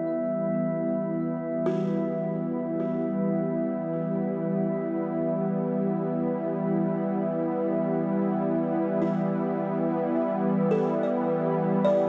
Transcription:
Already playing: analog synth pad E3 G3 B3 E4, kalimba E5, glass harmonica E5
1.66 kalimba F#4
9.02 kalimba E4
10.70 kalimba A4, glass harmonica E5
11.03 kalimba D5
11.85 kalimba D5

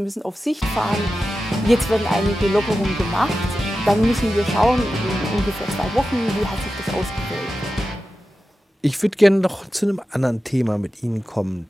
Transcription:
0.62 picked electric bass A1, distorted electric guitar A2, kick, open hi-hat
0.91 picked electric bass F2, distorted electric guitar F3, snare, open hi-hat
1.07 kick
1.21 picked electric bass G2, distorted electric guitar G3, kick, open hi-hat
1.36 picked electric bass A1, distorted electric guitar A2
1.51 picked electric bass A1, distorted electric guitar A2, snare, open hi-hat
1.65 picked electric bass C2, distorted electric guitar C3, kick
1.81 picked electric bass E2, distorted electric guitar E3, kick, open hi-hat
2.10 picked electric bass F2, distorted electric guitar F3, snare, open hi-hat
2.26 kick
2.40 picked electric bass G2, distorted electric guitar G3, kick, open hi-hat
2.55 picked electric bass C2, distorted electric guitar C3
2.70 picked electric bass A1, distorted electric guitar A2, snare, open hi-hat
2.84 picked electric bass D2, distorted electric guitar D3, kick
2.99 picked electric bass A1, distorted electric guitar A2, kick, open hi-hat
3.29 picked electric bass F2, distorted electric guitar F3, snare, open hi-hat
3.44 kick
3.58 picked electric bass G2, distorted electric guitar G3, kick, open hi-hat
3.73 picked electric bass A1, distorted electric guitar A2
3.88 picked electric bass A1, distorted electric guitar A2, snare, open hi-hat
4.03 picked electric bass C2, distorted electric guitar C3, kick
4.18 picked electric bass E2, distorted electric guitar E3, kick, open hi-hat
4.48 picked electric bass F2, distorted electric guitar F3, snare, open hi-hat
4.63 picked electric bass C2, distorted electric guitar C3, kick
4.78 kick, snare
4.93 picked electric bass A1, distorted electric guitar A2, snare
5.08 picked electric bass B1, distorted electric guitar B2, snare
5.23 picked electric bass A1, distorted electric guitar A2, snare
5.38 picked electric bass G1, distorted electric guitar G2 D3 G3, kick, open hi-hat
5.54 distorted electric guitar G2 D3 G3
5.67 picked electric bass G1, distorted electric guitar G2 D3 G3, snare, open hi-hat
5.83 distorted electric guitar G2 D3 G3, kick
5.97 picked electric bass E2, distorted electric guitar G2 D3 G3, kick, open hi-hat
6.13 picked electric bass G2, distorted electric guitar G2 D3 G3
6.28 picked electric bass G1, distorted electric guitar G2 D3 G3, snare, open hi-hat
6.43 picked electric bass B1, distorted electric guitar G2 D3 G3, kick
6.57 picked electric bass C2, distorted electric guitar C3 G3 C4, kick, open hi-hat
6.72 distorted electric guitar C3 G3 C4
6.86 picked electric bass C2, distorted electric guitar C3 G3 C4, snare, open hi-hat
7.02 distorted electric guitar C3 G3 C4, kick
7.17 picked electric bass A2, distorted electric guitar C3 G3 C4, kick, open hi-hat
7.33 picked electric bass C3, distorted electric guitar C3 G3 C4
7.47 picked electric bass C2, distorted electric guitar C3 G3 C4, snare
7.62 picked electric bass C2, distorted electric guitar C3 G3 C4, snare
7.77 picked electric bass A1, distorted electric guitar A2 E3 A3, kick, snare, ride bell

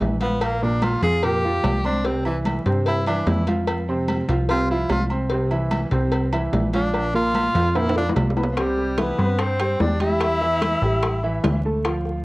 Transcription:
Already playing: grand piano E3 E4 E5
0.00 analog synth bass A#1, cowbell, high conga, low timbale
0.21 grand piano F3 F4 F5, tenor saxophone B3, cowbell, high conga, low agogo
0.41 tenor saxophone A#3, cowbell, low agogo
0.62 grand piano A#2 A#3 A#4, tenor saxophone D4, high conga
0.82 tenor saxophone F4, cowbell, high conga, low timbale, low agogo
1.02 analog synth bass F2, grand piano F3 F4 F5, tenor saxophone G#4, cowbell, high conga, low agogo
1.23 grand piano A#2 A#3 A#4, tenor saxophone G4, cowbell, high conga, low agogo
1.43 grand piano F3 F4 F5, high conga
1.63 analog synth bass C2, cowbell, high conga, low timbale, low agogo
1.84 grand piano C4 C5 C6, tenor saxophone D4, high conga, low agogo
2.04 grand piano C3 C4 C5, tenor saxophone C4, cowbell, high conga
2.25 grand piano E3 E4 E5, tenor saxophone E3, high conga, low agogo
2.45 cowbell, high conga, low timbale, low agogo
2.65 analog synth bass G2, grand piano C3 C4 C5, cowbell
2.86 tenor saxophone E4, cowbell, high conga, low agogo
3.06 grand piano E3 E4 E5, tenor saxophone D4, cowbell, high conga, low agogo
3.27 analog synth bass F2, tenor saxophone E4, cowbell, high conga, low timbale
3.47 grand piano F3 F4 F5, cowbell, high conga, low agogo
3.67 cowbell, high conga, low agogo
3.88 grand piano C3 C4 C5, high conga
4.08 cowbell, high conga, low timbale, low agogo
4.29 analog synth bass C2, grand piano F3 F4 F5, cowbell, high conga, low agogo
4.49 grand piano C3 C4 C5, tenor saxophone F4, cowbell, high conga, low agogo
4.69 grand piano F3 F4 F5, tenor saxophone E4, high conga
4.89 analog synth bass C2, tenor saxophone F4, cowbell, high conga, low timbale, low agogo
5.10 grand piano C4 C5 C6, low agogo
5.30 grand piano C3 C4 C5, cowbell, high conga
5.51 grand piano E3 E4 E5, high conga, low agogo
5.71 cowbell, high conga, low timbale, low agogo
5.91 analog synth bass C2, grand piano C3 C4 C5, cowbell
6.12 cowbell, high conga, low agogo
6.32 grand piano E3 E4 E5, cowbell, high conga, low agogo
6.53 analog synth bass A#1, cowbell, high conga, low timbale
6.73 grand piano F3 F4 F5, tenor saxophone D4, cowbell, high conga, low agogo
6.94 cowbell, high conga, low agogo
7.14 grand piano A#2 A#3 A#4, tenor saxophone F4, high conga
7.34 cowbell, high conga, low timbale, low agogo
7.55 analog synth bass F2, grand piano F3 F4 F5, cowbell, high conga, low agogo
7.75 grand piano A#2 A#3 A#4, tenor saxophone E4, cowbell, high conga, high timbale, low agogo
7.89 high timbale
7.96 grand piano F3 F4 F5, tenor saxophone D4, high bongo, high conga
8.09 low bongo
8.16 analog synth bass C2, cowbell, high conga, low timbale, low agogo
8.30 low timbale
8.37 grand piano B3 B4 B5, low bongo, low agogo
8.43 low timbale
8.50 tenor saxophone F3, flute F4
8.57 grand piano C3 C4 C5, tenor saxophone G3, flute G4, high bongo, high conga, high timbale
8.78 high bongo, high conga
8.98 grand piano E3 E4 E5, tenor saxophone B3, flute B4, high bongo, high conga, high timbale, low timbale
9.18 analog synth bass G2, grand piano C4 C5 C6, high bongo
9.39 tenor saxophone C4, flute C5, high bongo, high conga, high timbale
9.59 grand piano G3 G4 G5, high bongo, high conga, high timbale
9.80 analog synth bass E2, tenor saxophone D4, flute D5, high bongo, low bongo, high conga, low timbale
10.00 grand piano G3 G4 G5, tenor saxophone E4, flute E5, high conga, high timbale
10.21 high bongo, high conga, high timbale
10.41 grand piano E3 E4 E5, high bongo, high conga
10.62 high bongo, high conga, high timbale, low timbale
10.82 analog synth bass A1, grand piano G3 G4 G5, high bongo, high conga
11.03 high bongo, high conga, high timbale
11.23 grand piano E3 E4 E5, high bongo, high conga
11.44 analog synth bass D2, high bongo, low bongo, high conga, high timbale, low timbale
11.65 grand piano A3 A4 A5
11.85 grand piano F3 F4 F5, high bongo, high timbale
12.05 high bongo, high conga

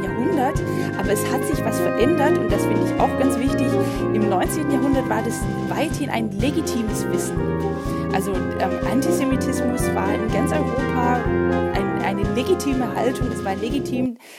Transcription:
Already playing: trombone section E3 C4, woodwind section E4 C5, euphonium G4
0.06 tuba G1, trumpet section A#4, concert bass drum
0.29 french horn section G3 C4 E4, snare
0.43 trumpet section C#5
0.54 tuba G#1, trombone section F3 C4, woodwind section F4 C5, euphonium F4, trumpet section C5, concert bass drum, snare
0.79 french horn section F3 C4 F4, snare
0.92 trumpet section A#4, snare
1.04 tuba G#1, euphonium G#4, trumpet section C5, concert bass drum, snare
1.28 french horn section F3 C4 F4, snare
1.40 trumpet section C#5, snare
1.52 tuba A1, euphonium C4, trumpet section D#5, concert bass drum
1.76 french horn section F3 C4 F4, snare
2.01 tuba A1, euphonium F4, concert bass drum
2.25 french horn section F3 C4 F4, snare
2.49 tuba A#1, trombone section F3 C#4, euphonium D#4, woodwind section F4 C#5, trumpet section A#4, concert bass drum, snare, crash
2.73 french horn section A#3 C#4 F4, snare
2.86 trumpet section F5, snare
2.98 tuba F2, euphonium C#4, trumpet section D#5, concert bass drum, snare
3.23 french horn section A#3 C#4 F4, snare
3.35 trumpet section C#5, snare
3.47 tuba A#1, trombone section G3, woodwind section G4, trumpet section D#5, concert bass drum
3.71 french horn section G3 C#4 G4, trumpet section C#5, snare
3.95 tuba A#1, euphonium F4, trumpet section C5, concert bass drum
4.20 french horn section G3 C#4 G4, trumpet section A#4, snare
4.44 tuba C2, trombone section E3 C4, euphonium E4, woodwind section E4 C5, trumpet section G4, concert bass drum, snare
4.68 french horn section G3 C4 E4, snare
4.81 snare
4.93 tuba G1, concert bass drum, snare
5.17 french horn section G3 C4 E4, snare
5.29 snare
5.42 tuba C2, concert bass drum, snare
5.66 french horn section G3 C4 E4
5.90 tuba G1, concert bass drum, snare
6.15 french horn section G3 C4 E4
6.38 tuba F2, trombone section G#3 C4, trumpet section F4, woodwind section G#4 C5, concert bass drum, snare, crash
6.63 french horn section G#3 C4 F4, snare
6.75 trumpet section C5, snare
6.86 tuba C2, euphonium F4, trumpet section A#4, concert bass drum, snare
7.12 french horn section G#3 C4 F4, snare
7.25 trumpet section G#4, snare
7.34 tuba E2, trombone section G3 C#4, woodwind section G4 C#5, euphonium G4, trumpet section A#4, concert bass drum
7.60 french horn section G3 C#4 G4, snare
7.73 trumpet section C5
7.85 tuba E2, euphonium E4, trumpet section C#5, concert bass drum
8.08 french horn section G3 C#4 G4, trumpet section C#5, snare
8.20 trumpet section C5
8.33 tuba F2, trombone section G#3 C4, euphonium C4, woodwind section G#4 C5, trumpet section G#4, concert bass drum, snare
8.56 french horn section G#3 C4 F4, snare
8.70 trumpet section D#5, snare
8.82 tuba C2, trumpet section C#5, concert bass drum, snare
9.06 french horn section G#3 C4 F4, snare
9.19 trumpet section C5, snare
9.31 tuba F2, trombone section G3 B3, euphonium D4, woodwind section G4 B4, trumpet section D5, concert bass drum
9.55 french horn section G3 B3 D4, snare
9.69 trumpet section E5
9.79 tuba F2, euphonium F4, trumpet section D5, concert bass drum
10.03 french horn section G3 B3 D4, trumpet section C5, snare
10.18 trumpet section D5
10.28 tuba E2, trombone section C4, euphonium G4, woodwind section G4 C5, trumpet section G4, concert bass drum, snare, crash
10.51 french horn section G3 C4, snare
10.66 trumpet section C5, snare
10.78 tuba E2, trumpet section A#4, concert bass drum, snare
11.00 french horn section G3 C4, snare
11.13 trumpet section G#4, snare
11.25 tuba F2, trombone section F3, woodwind section F4 C5, euphonium F4, trumpet section A#4, concert bass drum
11.49 french horn section F3 C4, trumpet section G#4, snare
11.73 tuba C2, trombone section E3 A#3, woodwind section E4 A#4, euphonium E4, trumpet section G4, concert bass drum
11.99 french horn section E3 A#3 C4, snare
12.11 trumpet section E4
12.21 tuba F2, trombone section F3 G#3, woodwind section F4 G#4, trumpet section F4, euphonium G#4, concert bass drum, snare
12.47 french horn section F3 G#3 C4, snare
12.59 snare
12.72 tuba C2, euphonium C#4, concert bass drum, snare
12.96 french horn section F3 G#3 C4, snare
13.09 euphonium G4, snare
13.21 tuba F2, euphonium F4, concert bass drum, snare
13.45 french horn section F3 G#3 C4
13.58 euphonium D#4
13.69 tuba C2, euphonium F4, concert bass drum, snare
13.93 french horn section F3 G#3 C4

